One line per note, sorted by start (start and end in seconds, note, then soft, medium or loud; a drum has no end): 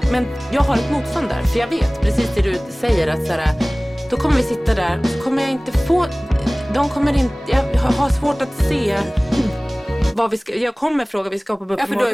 0.00 0.51 C#2 loud
0.00 0.54 C#3 loud
0.00 2.86 C#3 medium
0.00 2.86 G#3 medium
0.00 0.55 B3 medium
0.00 2.86 B3 medium
0.00 2.85 E4 loud
0.00 2.86 E4 medium
0.00 2.85 F#4 medium
0.00 2.85 G#4 medium
0.00 0.35 B4 loud
0.00 2.85 B4 loud
0.00 kick loud
0.00 closed hi-hat loud
0.04 0.55 E4 medium
0.04 0.56 C#5 loud
0.37 0.70 E5 medium
0.37 closed hi-hat medium
0.58 1.21 C#2 medium
0.58 1.73 C#3 medium
0.58 1.73 B3 medium
0.58 1.74 E4 medium
0.58 1.74 C#5 loud
0.58 kick loud
0.58 closed hi-hat medium
0.75 1.28 D#5 medium
0.75 snare loud
0.75 closed hi-hat loud
1.11 snare soft
1.11 closed hi-hat medium
1.30 1.44 B1 loud
1.30 1.78 B4 medium
1.45 kick medium
1.45 closed hi-hat loud
1.79 2.47 C#3 medium
1.79 2.47 B3 medium
1.79 2.48 E4 medium
1.79 2.48 C#5 loud
1.79 2.35 C#5 medium
1.79 kick loud
1.79 closed hi-hat medium
2.02 2.33 B1 loud
2.02 kick loud
2.18 snare loud
2.18 closed hi-hat medium
2.39 kick medium
2.51 2.85 C#3 medium
2.51 2.86 B3 medium
2.51 2.86 E4 medium
2.51 2.87 C#5 medium
2.51 closed hi-hat medium
2.87 3.37 D#2 loud
2.87 4.21 D#3 medium
2.87 5.72 F#3 medium
2.87 4.21 A#3 medium
2.87 5.72 C#4 medium
2.87 4.22 F#4 medium
2.87 10.15 F#4 medium
2.87 4.22 C#5 loud
2.87 kick loud
2.87 closed hi-hat loud
2.91 3.22 A#4 loud
3.25 3.57 D#5 medium
3.25 closed hi-hat medium
3.46 4.06 A#1 medium
3.46 kick loud
3.46 closed hi-hat medium
3.60 4.13 C#5 medium
3.60 snare loud
3.60 closed hi-hat loud
3.98 closed hi-hat medium
4.15 4.29 C#2 medium
4.15 4.64 A#4 medium
4.30 5.31 D#3 loud
4.30 5.31 A#3 medium
4.30 5.32 F#4 medium
4.30 5.32 C#5 loud
4.30 kick medium
4.30 closed hi-hat loud
4.67 4.99 G#4 medium
4.67 kick loud
4.67 closed hi-hat medium
4.88 5.18 D#2 loud
5.04 5.36 A#4 medium
5.04 snare loud
5.04 closed hi-hat medium
5.36 5.71 D#3 medium
5.36 5.71 A#3 medium
5.36 5.72 F#4 medium
5.36 5.72 C#5 medium
5.36 closed hi-hat medium
5.74 6.23 C#2 loud
5.74 6.26 C#3 medium
5.74 8.57 C#3 medium
5.74 8.57 G#3 medium
5.74 8.57 B3 medium
5.74 6.26 B3 medium
5.74 8.57 E4 medium
5.74 6.27 E4 medium
5.74 6.06 B4 loud
5.74 6.27 C#5 loud
5.74 kick loud
5.74 closed hi-hat loud
6.09 6.42 E5 medium
6.09 closed hi-hat medium
6.29 6.92 C#2 medium
6.29 7.44 C#3 medium
6.29 7.44 B3 loud
6.29 7.45 E4 medium
6.29 7.45 C#5 loud
6.29 kick loud
6.46 6.99 D#5 medium
6.46 snare loud
6.46 closed hi-hat loud
6.83 closed hi-hat medium
7.03 7.15 B1 loud
7.03 7.51 B4 medium
7.16 kick medium
7.16 closed hi-hat loud
7.50 8.18 C#3 medium
7.50 8.19 B3 medium
7.50 8.19 E4 medium
7.50 8.06 C#5 medium
7.50 8.20 C#5 loud
7.50 kick loud
7.50 closed hi-hat medium
7.74 8.04 B1 loud
7.74 kick loud
7.89 snare loud
7.89 closed hi-hat medium
8.10 kick loud
8.22 8.57 C#3 medium
8.22 8.57 B3 medium
8.22 8.58 E4 medium
8.22 8.58 C#5 medium
8.22 open hi-hat medium
8.58 9.08 D#2 loud
8.58 9.92 D#3 medium
8.58 10.15 F#3 medium
8.58 9.93 A#3 medium
8.58 10.15 C#4 medium
8.58 10.15 D#4 medium
8.58 10.15 F#4 medium
8.58 9.93 F#4 medium
8.58 8.92 A#4 loud
8.58 10.15 A#4 loud
8.58 9.94 C#5 loud
8.58 kick loud
8.58 closed hi-hat loud
8.94 9.27 D#5 medium
8.94 closed hi-hat medium
9.17 9.78 A#1 medium
9.17 kick loud
9.32 9.85 C#5 medium
9.32 snare loud
9.32 closed hi-hat loud
9.69 closed hi-hat medium
9.88 10.01 C#2 medium
9.88 10.15 A#4 medium
10.02 10.15 D#3 loud
10.02 10.15 A#3 medium
10.02 10.15 F#4 medium
10.02 10.15 C#5 loud
10.02 kick medium
10.02 closed hi-hat loud